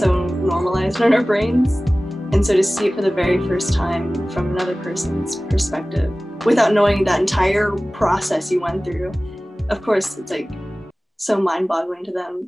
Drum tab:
HH |xxxxxxxxxxxxxxx-|xxxxxxxxxxxxxxx-|xxxxxxxxxxxxxxx-|
CP |----x-------x---|----x-------x---|----x-------x---|
BD |o------oo-o-----|o-------o-o---o-|o------oo-o-----|